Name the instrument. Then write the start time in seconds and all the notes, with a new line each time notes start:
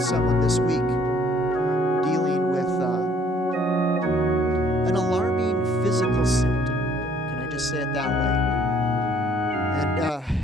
pipe organ
0.07 A#1 A#2 C#4 F#4 A#4
0.57 B2
1.06 C#3
1.55 D#3 G#4
2.05 F#3 F#4
2.55 F3
3.03 F#3
3.53 F3 D#5
4.03 D#2 D#3 D#4 F#4 C#5
4.53 A#2
5.01 F#2
5.52 A#2
6.04 B1 B2 D#4 G#4 G#5
6.55 C#3
7.04 D#3
7.54 C#3
8.03 C2 C3 D#4 G#4 F#5
8.53 A#2
9.03 G#2
9.53 F#2 F5
10.04 G#2 D#5